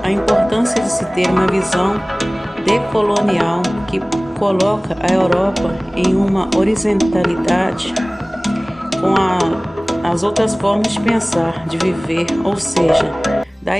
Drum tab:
HH |-x-x-x-x|-x-x-x-x|-x-x-x-x|-x-x-x-x|
SD |------r-|------r-|------r-|------r-|
BD |o-o-o-o-|o-o-o-o-|o-o-o-o-|o-o-o-o-|

HH |-x-x-x-x|-x-x-x-x|-x-x-x-x|
SD |------r-|------r-|------r-|
BD |o-o-o-o-|o-o-o-o-|o-o-o-o-|